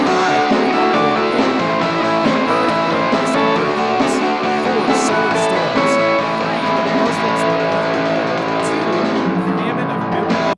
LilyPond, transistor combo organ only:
\new Staff \with { instrumentName = "Transistor combo organ" } { \time 4/4 \key a \major \tempo 4 = 137 r4. <dis' e'>8 d'8 e'8 e'8 c'8 | e'8 <dis' e'>8 c'8 e'8 <dis' e'>8 c'8 e'8 <cis' a'>8 | r2. e'8 fis'8 | a'8 b'8 <e' cis''>4 r2 |
r1 | r1 | }